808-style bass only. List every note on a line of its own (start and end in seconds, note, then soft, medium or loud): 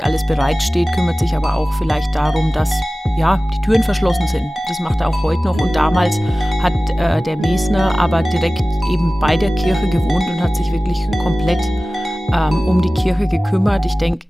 0.05 0.65 G#1 loud
0.64 1.18 D#2 loud
1.21 1.87 G#1 loud
1.90 2.56 G#1 loud
2.59 2.81 G#1 loud
3.05 3.72 G#1 loud
3.74 4.11 G#1 loud
4.10 4.42 B1 loud
4.90 5.27 G#1 loud
5.25 5.57 D#2 loud
5.59 5.96 G#1 loud
5.94 6.27 G#2 loud
6.28 6.73 G#1 loud
6.75 7.11 G#1 loud
7.10 7.20 B2 loud
7.44 8.04 G#1 loud
8.02 8.56 D#2 loud
8.59 9.26 G#1 loud
9.28 9.95 G#1 loud
9.98 10.20 G#1 loud
10.44 11.10 G#1 loud
11.13 11.50 G#1 loud
11.48 11.80 B1 loud
12.28 12.65 G#1 loud
12.64 12.96 D#2 loud
12.98 13.34 G#1 loud
13.33 13.65 G#2 loud
13.67 14.11 G#1 loud